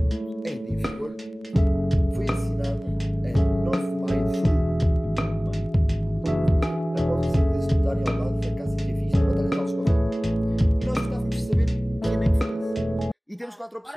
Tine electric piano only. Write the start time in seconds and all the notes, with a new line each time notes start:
Already playing: A3 E4 G#4 A4 C#5
0.11 G#3 A3 E4
1.53 F#3 C#4 G#4 A4
1.58 E5
3.34 F#3 C#4 G#4 A4
3.39 E5
4.06 F#3 C#4 G#4 A4
4.11 E5
4.43 E3 D4 F#4 G#4
4.47 E5
6.24 E3 D4 F#4 G#4
6.28 E5
6.62 G#5
6.96 E3 D4 F#4 G#4 E5
7.01 C#5
7.33 F#3 C#4 G#4 A4
7.37 E5
9.13 F#3 C#4 G#4 A4
9.18 C#5
9.85 A3 E4 G#4 B4
9.89 C#5
12.02 A3 E4 G#4 B4
12.06 C#5
12.40 G#4 B4
12.62 A4 C#5
12.77 C#5 E5
12.99 E5 G#5